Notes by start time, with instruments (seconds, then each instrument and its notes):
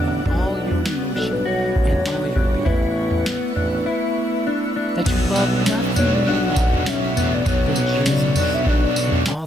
Already playing: tuba A1, tonewheel organ D3 B3 D4, clean electric guitar D4
0.26 tuba B1, tonewheel organ G3 B3 F#4, clean electric guitar D4, kick, floor tom
0.71 floor tom
0.85 clean electric guitar B3, snare
1.15 tuba B1, clean electric guitar D4, soft synth lead A4
1.32 soft synth lead B4
1.45 tuba B1, clean electric guitar F#4, soft synth lead C#5
1.76 tuba A1, kick
1.91 floor tom
2.05 tuba B1, clean electric guitar D4, snare
2.36 tuba G1, clean electric guitar D4, kick, floor tom
2.65 tuba A1, tonewheel organ A3 E4, clean electric guitar E4, soft synth lead B4, kick, floor tom
3.11 floor tom
3.26 clean electric guitar B3, snare
3.56 tuba A1, clean electric guitar D4, floor tom
3.86 clean electric guitar E4
4.47 clean electric guitar D4
4.76 clean electric guitar D4
5.04 tuba B1, overdriven electric guitar B2 F#3 B3 D4 F#4 C#5, tonewheel organ B2 B3, clean electric guitar B3, kick, floor tom, crash, tambourine
5.34 tuba B1, overdriven electric guitar F#4 C#5, tambourine
5.38 overdriven electric guitar B3 D4
5.65 tuba B1, overdriven electric guitar B2 F#3 B3 D4 F#4 C#5, clean electric guitar C#4, snare, tambourine
5.95 tuba B1, clean electric guitar D4, overdriven electric guitar D4 F#4 C#5, soft synth lead C#5, floor tom, tambourine
6.00 overdriven electric guitar B3
6.14 soft synth lead D5
6.25 tuba B1, overdriven electric guitar B3 D4 F#4, clean electric guitar D4
6.29 overdriven electric guitar C#5, soft synth lead F#5
6.54 tuba B1, overdriven electric guitar D4 F#4 C#5, kick, tambourine
6.59 overdriven electric guitar B3
6.71 floor tom
6.84 tuba B1, overdriven electric guitar B2 F#3 B3 D4, clean electric guitar C#4, snare, tambourine
6.89 soft synth lead E5
7.14 tuba A1, clean electric guitar B3, overdriven electric guitar D4 F#4 C#5, floor tom, tambourine
7.20 overdriven electric guitar B3
7.34 soft synth lead D5
7.44 tuba B1, overdriven electric guitar B2 F#3 B3 D4 F#4 C#5, clean electric guitar B3, soft synth lead C#5, kick, floor tom, tambourine
7.75 tuba B1, overdriven electric guitar D4 F#4 C#5, tambourine
7.79 overdriven electric guitar B3
7.92 soft synth lead C#5
8.04 tuba B1, overdriven electric guitar B2 F#3 B3, clean electric guitar C#3, soft synth lead D5, snare, tambourine
8.34 tuba B1, clean electric guitar D4, overdriven electric guitar D4 F#4 C#5, floor tom, tambourine
8.40 overdriven electric guitar B3
8.54 soft synth lead E5
8.65 tuba B1, overdriven electric guitar B3 D4 F#4, clean electric guitar D4, soft synth lead D5, kick
8.95 tuba B1, overdriven electric guitar B3 D4 F#4, tambourine
9.12 floor tom
9.25 tuba B1, overdriven electric guitar B2 F#3 B3 D4 F#4 C#5, clean electric guitar C#4, snare, tambourine